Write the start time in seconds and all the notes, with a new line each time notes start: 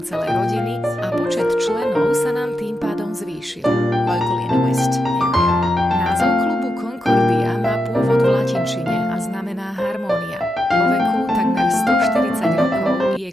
Already playing: C5
0.13 D#5
0.27 A#2 G5
0.56 F5
0.84 D5
0.98 D#5
1.12 F3 D4 F4 D5
1.26 C5
1.39 A#4
1.68 A4
1.82 C5
1.95 D3 A#4
2.81 F3 D4 F4
3.64 A#2 G3 D4 F4 D5
3.92 G5
4.07 A5
4.21 A#5
4.49 C3 A#3 C4 E4 A5
4.78 G5
5.05 A#5
5.21 D6
5.34 F2 C6
5.49 A5
5.63 A#5
5.77 G5
5.91 A5
6.06 G5
6.20 A3 C4 F4 F5
7.06 A#2 G3 A#3 D4 G5
7.64 E5
7.95 C3 G3 A#3 E4 D5
8.10 A#4
8.24 C5
8.55 E5
8.86 F3 A3 F4 F5
9.78 C5
10.09 D5
10.41 E5
10.57 G5
10.70 F3 F5
10.85 C4
11.00 A3 G5
11.15 C4
11.29 A3 A5
11.44 C4
11.57 F3 G5
11.73 A3
11.87 C4 F5
12.02 A3 E5
12.15 C4 D5
12.30 A3
12.43 E3 E5
12.58 C4 D5
12.72 G3 E5
12.86 C4 D5
13.00 G3 C5